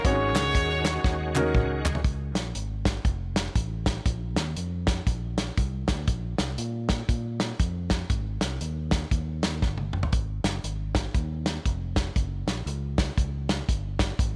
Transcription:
Already playing: D#3 C#4
0.04 G#1 G#2 G#3 C4 D#4 F#4 G#4 C#5, kick, closed hi-hat
0.10 C#4
0.35 C#2, snare, clap, closed hi-hat
0.55 D#2, kick, closed hi-hat
0.85 snare, clap, closed hi-hat
1.04 D#2, kick, snare
1.35 C#4 D#4 F#4 A#4, clap, high tom
1.55 C#2, kick, mid tom
1.85 clap, floor tom
1.95 floor tom
2.04 C#2, kick, closed hi-hat
2.35 A#1, snare, closed hi-hat
2.55 G#1, closed hi-hat
2.85 kick, snare, closed hi-hat
3.05 F1, kick, closed hi-hat
3.36 snare, closed hi-hat
3.55 A1, kick, closed hi-hat
3.86 kick, snare, closed hi-hat
4.06 A#1, kick, closed hi-hat
4.36 D#2, snare, closed hi-hat
4.56 F2, closed hi-hat
4.87 kick, snare, closed hi-hat
5.07 A#1, kick, closed hi-hat
5.38 snare, closed hi-hat
5.58 C2, kick, closed hi-hat
5.88 D2, kick, snare, closed hi-hat
6.08 A#1, kick, closed hi-hat
6.38 C2, snare, closed hi-hat
6.58 A#2, closed hi-hat
6.89 kick, snare, closed hi-hat
7.09 A#2, kick, closed hi-hat
7.40 snare, closed hi-hat
7.59 F2, kick, closed hi-hat
7.90 kick, snare, closed hi-hat
8.10 G#1, kick, closed hi-hat
8.41 C2, snare, closed hi-hat
8.61 D#2, closed hi-hat
8.91 kick, snare, closed hi-hat
9.11 D#2, kick, closed hi-hat
9.43 snare, closed hi-hat
9.62 G1, kick, snare
9.78 high tom
9.93 mid tom
10.03 floor tom
10.13 G#1, kick, closed hi-hat
10.44 F#1, snare, closed hi-hat
10.64 G#1, closed hi-hat
10.95 kick, snare, closed hi-hat
11.14 D#2, kick, closed hi-hat
11.46 snare, closed hi-hat
11.66 F1, kick, closed hi-hat
11.96 kick, snare, closed hi-hat
12.16 F#1, kick, closed hi-hat
12.47 A#1, snare, closed hi-hat
12.66 C#2, closed hi-hat
12.98 kick, snare, closed hi-hat
13.17 C#2, kick, closed hi-hat
13.49 snare, closed hi-hat
13.69 G1, kick, closed hi-hat
13.99 kick, snare, closed hi-hat
14.19 G#1, kick, closed hi-hat

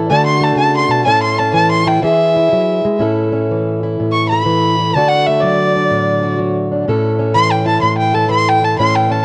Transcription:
Already playing: E3 A4
0.10 D3 A3 D4 F#4 A5
0.26 C6
0.41 A3 A5
0.56 C#3 A5
0.77 C6
0.89 B2 A5
1.05 A2 C#4 E4 A4 A5
1.23 C6
1.39 C#4 A5
1.54 E3 A5
1.71 C6
1.87 E4 G5
2.03 E3 E4 G#4 E5
2.36 E4
2.53 F#3
2.85 G#3
2.99 A2 C#4 E4 A4
3.32 C#4
3.51 E3
3.83 E4
4.00 A2
4.12 C#6
4.28 B5
4.33 A4
4.46 E3
4.79 E4
4.95 D3 A3 D4 F#4 A5
5.08 F#5
5.26 A3 E5
5.40 F#3 D5
5.76 D4
5.91 A2
6.23 F#4
6.39 F#3
6.72 D4
6.88 A2 C#4 E4 A4
7.19 C#4
7.34 E3 C6
7.51 G5
7.66 E4 A5
7.81 A2 C6
7.98 G5
8.14 A4 A5
8.29 E3 C6
8.48 G5
8.62 E4 A5
8.78 A2 C#4 E4 A4 C6
8.95 G5
9.10 C#4 A5

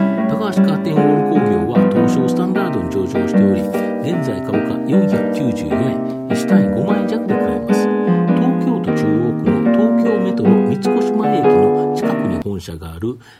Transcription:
Already playing: C3 G3 C#4 E4
0.17 A2
0.56 G3 C#4 E4
0.96 D3 G#3 C4 F4
1.35 G#3 C4 F4
1.75 G2 F3 B3 D#4
1.95 F3 B3 D#4
2.55 C3 A#3 D#4 G4
3.14 A#3 D#4 G4
3.33 G2
3.73 A#3 D#4 G4
4.13 C3
4.53 A#3 D#4 G4
4.92 G2
5.12 A#3 D#4 G4
5.70 C3 A#3 D#4 G4
6.30 A#3 D#4 G4
6.49 G2
6.89 A#3 D#4 G4
7.28 A#2 G#3 B3 D4
7.69 G#3 B3 D4
8.07 F3
8.27 G#3 B3 D4
8.87 D#3 A#3 C4 G4
9.46 A#3 C4 G4
9.65 A#2
10.05 A#3 C4 G4
10.45 G3 B3 F4 G#4
10.84 B3 F4 G#4
11.23 D3
11.43 B3 F4 G#4
12.02 C3 D#3 A#3 D4

